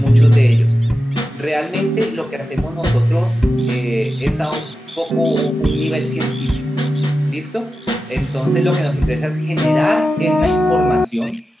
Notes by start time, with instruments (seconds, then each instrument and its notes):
0.05 upright bass A#2, tine electric piano D#3 A#3 C4 C#4 G#4
0.31 brush sweep, snare
0.90 upright bass C#3
1.16 snare
1.74 tine electric piano D#3 G3 A#3 C#4 G4, snare
2.00 brush sweep, snare
2.58 upright bass D#3
2.83 upright bass A#2, snare
3.42 upright bass C3, tine electric piano D#3 G#3 A#3 C4 G4
3.68 brush sweep, snare
4.27 upright bass D#3
4.52 snare
5.10 tine electric piano D#3 G#3 A#3 C4 G4
5.36 brush sweep, snare
5.64 upright bass C3
6.20 snare
6.49 upright bass D3
6.77 snare
7.03 brush sweep, snare
7.87 snare
8.16 upright bass D3
8.45 tine electric piano E3 A3 C4 D4 F#4
8.72 brush sweep, snare
9.02 upright bass D#3
9.57 snare
9.62 flugelhorn D#4
10.17 tine electric piano D3 E3 A3 C#4 D#4, flugelhorn D#4
10.41 upright bass D2, tine electric piano E3 A3 F#4, brush sweep, snare
10.46 flugelhorn F#4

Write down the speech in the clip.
muchos de ellos. Realmente lo que hacemos nosotros eh, es a un poco un, nivel científico. ¿Listo? Entonces lo que nos interesa es generar esa información,